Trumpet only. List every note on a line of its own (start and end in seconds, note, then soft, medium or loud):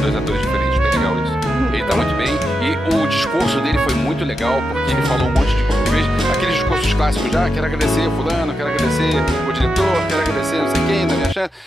0.30 0.49 B4 medium
0.47 0.80 C5 medium
0.79 0.98 C#5 loud
0.97 1.30 A#4 medium
1.29 1.48 A4 medium
1.47 1.78 G#4 medium
1.79 1.98 B4 medium
1.96 2.30 D#5 medium
2.28 2.48 C#5 medium
2.47 2.62 B4 medium
2.61 2.80 A#4 medium
2.78 2.97 B4 medium
2.95 3.28 C#5 loud
3.27 3.46 A#4 medium
3.44 3.75 G#4 medium
3.75 3.84 C#5 loud
4.43 4.71 A#4 medium
4.73 4.94 B4 loud
4.92 5.10 A#4 medium
5.08 5.26 G#4 loud
5.25 5.42 A#4 medium
5.41 5.74 B4 medium
5.73 5.92 C#5 medium
5.90 6.20 D#5 loud
6.23 6.41 C5 loud
6.40 6.70 C#5 loud
6.71 6.79 F#4 loud
8.66 8.86 C#5 loud
8.85 9.13 B4 loud
9.14 9.33 A#4 medium
9.31 9.63 G#4 medium
9.61 9.82 F#4 loud
9.80 10.11 E4 loud
10.11 10.31 D#4 loud
10.30 11.26 C#4 medium